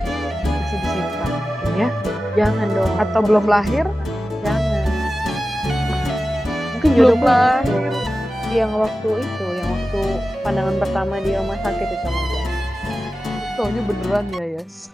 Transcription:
0.03 E2 E3 B3 D4 G#4 B4 D5
0.31 E5
0.43 D2 E3 B3 D4 G#4 B4
0.47 G#5
0.83 E2 E3 B3 D4 G#4 B4 E5
1.09 B3 D4 G#4
1.24 B2 E3 B3 D4 G#4 B4 D5
1.64 A2 E3 G3 C4 E4 A4
2.04 G2 E3 G3 C4 E4 A4 B4
2.31 C5
2.44 A2 E3 G3 C4 E4 A4 E5
2.70 C4 E4 A4
2.84 F2 E3 G3 C4 E4 A4
3.24 E2 E3 G3 B3 D4 E4 G4 B4
3.64 D2 E3 G3 B3 D4 E4 G4 B4
4.05 A1 E3 G3 C#4 E4 A4
4.30 C#4 E4 A4
4.44 C#2 E3 G3 C#4 E4 A4 E5
4.84 D2 D3 F#3 A3 C#4 F#4 A4 A5
5.24 B1 D3 F#3 A3 C#4 F#4 A4
5.29 G#5
5.63 C#2 D3 F#3 A3 C#4 F#4 A4
5.70 F#5
5.88 A3 C#4 F#4
6.03 D2 D3 F#3 A3 C#4 F#4 A4
6.09 E5
6.44 E2 E3 B3 D4 G#4 B4
6.48 D5
6.85 F2 E3 B3 D4 G#4 B4 E5
7.12 F5
7.24 G2 D3 F3 B3 D4 G4
7.49 B3 D4 G4 D5, muted upright bass stroke
7.63 B2 D3 F3 B3 D4 G4 B4
7.91 B5
8.03 C2 C3 E3 A3 E4 G4 A5
8.32 G5
8.43 C3 E3 A3 E4 G4
8.83 G2 C3 E3 A3 E4 G4 E5
9.08 A3 E4 G4 D5
9.22 C3 E3 A3 E4 G4
9.63 F#1 C#3 E3 A#3 C#4 F#4
9.69 D#5
10.02 C#3 E3 A#3 C#4 F#4
10.08 E5
10.33 C#5
10.44 C#2 C#3 E3 A#3 C#4 F#4
10.68 A#3 C#4 F#4
10.85 C#3 E3 A#3 C#4 F#4
11.13 D#5
11.24 F1 F3 C4 E4 A4
11.28 E5
11.54 F5
11.65 F3 C4 E4 A4
12.03 C2 F3 C4 E4 A4
12.09 C6
12.29 C4 E4 A4 B5
12.45 F3 C4 E4 A4
12.49 A5
12.75 A5
12.83 F#1 C#3 E3 A3 C#4 F#4
12.91 G#5
13.15 F#5
13.24 C#3 E3 A3 C#4 F#4
13.63 B1 B2 F#3 A3 D#4 F#4
13.90 A3 D#4 F#4
14.03 B2 F#3 A3 D#4 F#4
14.33 C#6

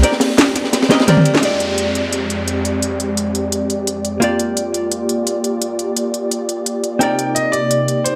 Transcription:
Already playing: A#3 C4 D#4 G4 D5
0.03 C4 G4 A#4 D5, closed hi-hat, ride
0.12 snare
0.20 snare, closed hi-hat, open hi-hat
0.30 snare
0.38 snare, closed hi-hat, ride
0.56 snare, closed hi-hat, ride
0.64 snare
0.73 snare, closed hi-hat, ride
0.82 snare, ride
0.90 C4 G4 A#4 D#5, snare, closed hi-hat, ride
0.99 snare, ride
1.07 C4 G4 A#4 D5, snare, closed hi-hat, mid tom, ride
1.17 mid tom
1.25 closed hi-hat, ride
1.35 snare
1.41 F2 G#3 C4 F4 G4 D5, closed hi-hat, downlifter
1.60 closed hi-hat
1.78 closed hi-hat
1.95 closed hi-hat
2.13 closed hi-hat
2.30 closed hi-hat
2.48 closed hi-hat
2.65 closed hi-hat
2.82 closed hi-hat
3.00 closed hi-hat
3.17 closed hi-hat
3.35 closed hi-hat
3.52 closed hi-hat
3.70 closed hi-hat
3.87 closed hi-hat
4.05 closed hi-hat
4.20 A#3 F4 G4 D5, closed hi-hat
4.39 closed hi-hat
4.57 closed hi-hat
4.74 closed hi-hat
4.92 closed hi-hat
5.09 closed hi-hat
5.27 closed hi-hat
5.44 closed hi-hat
5.62 closed hi-hat
5.79 closed hi-hat
5.97 closed hi-hat
6.14 closed hi-hat
6.31 closed hi-hat
6.49 closed hi-hat
6.66 closed hi-hat
6.84 closed hi-hat
6.99 C3 A#3 C4 D#4 A#4 D5 G5, closed hi-hat
7.19 closed hi-hat
7.35 D#5, closed hi-hat
7.52 D5, closed hi-hat
7.71 closed hi-hat
7.88 closed hi-hat
8.04 C5, closed hi-hat

